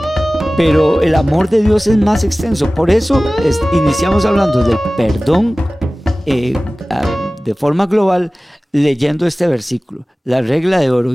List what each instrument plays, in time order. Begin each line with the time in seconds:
Already playing: harmonica D#5
0.03 bombo rim, djembe slap
0.16 bombo rim, bombo low, cowbell, djembe tone, djembe bass, shekere
0.29 high conga
0.34 djembe tone
0.40 harmonica C#5, djembe slap, high conga, shekere
0.46 djembe tone
0.53 djembe slap, high conga, low conga
0.65 harmonica C#5, bombo low, cowbell, djembe slap, djembe tone, djembe bass
0.71 djembe slap
0.77 bombo rim, djembe slap, djembe tone, high conga
0.79 djembe tone
0.90 cowbell
0.96 djembe tone
1.02 djembe slap
1.09 djembe tone
1.15 bombo low, low conga, djembe bass, shekere
1.28 cowbell, djembe tone
1.34 djembe slap
1.40 bombo rim, high conga, djembe tone
1.53 djembe tone
1.65 bombo rim, bombo low, djembe slap, djembe bass
1.77 cowbell
1.90 bombo rim, high conga, low conga
2.02 bombo rim, djembe tone
2.14 bombo rim, bombo low, cowbell, djembe tone, djembe bass, shekere
2.27 high conga, djembe bass
2.39 high conga, djembe tone, shekere
2.51 djembe slap, djembe tone, high conga, low conga
2.64 bombo low, cowbell, djembe slap, djembe tone, djembe bass
2.77 bombo rim, djembe tone, high conga
2.89 cowbell, high conga, djembe bass
3.02 djembe tone
3.13 harmonica G#4, bombo low, djembe tone, djembe bass, low conga, shekere
3.25 harmonica A#4, cowbell, djembe tone
3.38 bombo rim, djembe tone, high conga
3.50 djembe tone, djembe bass
3.62 harmonica C#5, bombo rim, bombo low, djembe slap, djembe tone, djembe bass
3.74 cowbell, djembe tone
3.86 harmonica F4 A#4 C#5, bombo rim, djembe tone, high conga
3.99 bombo rim, djembe tone
4.11 bombo rim, bombo low, cowbell, djembe tone, djembe bass, shekere
4.23 djembe tone, high conga
4.35 harmonica D#5, djembe tone, high conga, shekere
4.48 djembe slap, high conga, low conga
4.59 harmonica C#5, bombo low, cowbell, djembe slap, djembe bass
4.72 bombo rim, djembe slap, high conga
4.73 djembe slap, djembe tone
4.85 cowbell, high conga
5.09 bombo low, djembe tone, low conga, djembe bass, shekere
5.21 bombo rim, cowbell, shekere
5.33 bombo rim, djembe tone, high conga, shekere
5.46 djembe tone
5.58 bombo low, djembe slap, djembe tone, djembe bass
5.70 cowbell, djembe slap
5.82 djembe slap, djembe tone, high conga, low conga
6.06 bombo rim, bombo low, cowbell, djembe tone, shekere
6.08 djembe tone, djembe bass
6.20 high conga, shekere
6.31 djembe slap, high conga
6.44 bombo rim, low conga, shekere
6.55 bombo low, cowbell, djembe slap, low conga, djembe bass
6.67 bombo rim, djembe tone, low conga
6.80 cowbell, high conga, shekere
6.92 bombo rim, high conga, shekere
7.03 harmonica F4 A#4 C#5, bombo low, cowbell, djembe slap, djembe bass, low conga, shekere